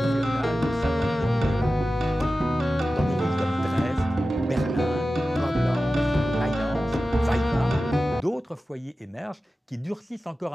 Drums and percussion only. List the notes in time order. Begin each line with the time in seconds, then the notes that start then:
0.03 high conga, high timbale
0.23 high conga, high timbale
0.43 high conga
0.62 high conga, high timbale, low timbale
0.82 high conga, high timbale
1.02 high conga, low conga, high timbale
1.22 high conga, low conga
1.42 high conga, high timbale, low timbale
1.62 high conga
1.81 high conga
2.01 high conga, high timbale
2.20 high conga, high timbale, low timbale
2.40 high conga
2.59 high conga, high timbale
2.79 high conga, high timbale
2.99 high conga, low timbale
3.19 high timbale
3.38 high conga, high timbale
3.58 high conga
3.78 high conga, high timbale, low timbale
3.98 high conga, high timbale
4.17 high conga, low conga, high timbale
4.30 high timbale
4.38 high conga
4.43 high timbale
4.57 high conga, low timbale
4.70 low timbale
4.77 high conga
4.83 low timbale
4.96 high conga
5.16 high conga, high timbale
5.36 high conga, high timbale, low timbale
5.56 high conga
5.75 high conga, high timbale
5.94 high conga, high timbale
6.14 high conga, low timbale
6.33 high timbale
6.53 high conga, high timbale
6.74 high conga
6.93 high conga, high timbale, low timbale
7.13 high conga, high timbale
7.32 high conga, low conga, high timbale
7.53 high conga
7.71 high conga, high timbale, low timbale
7.92 high conga
8.11 high conga